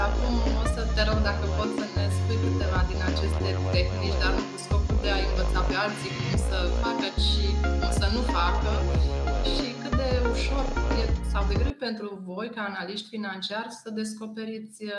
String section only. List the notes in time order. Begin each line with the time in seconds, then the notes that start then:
Already playing: C#3 A#3 G#4
1.12 F#3 F4
6.33 C#3 A#3 G#4
11.55 F#3 F4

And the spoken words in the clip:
Acum o să te rog dacă poți să ne spui câteva din aceste tehnici, dar nu cu scopul de a învăța pe alții cum să facă, ci cum să nu facă și cât de ușor e, sau de greu pentru voi, ca analiști financiari, să descoperiți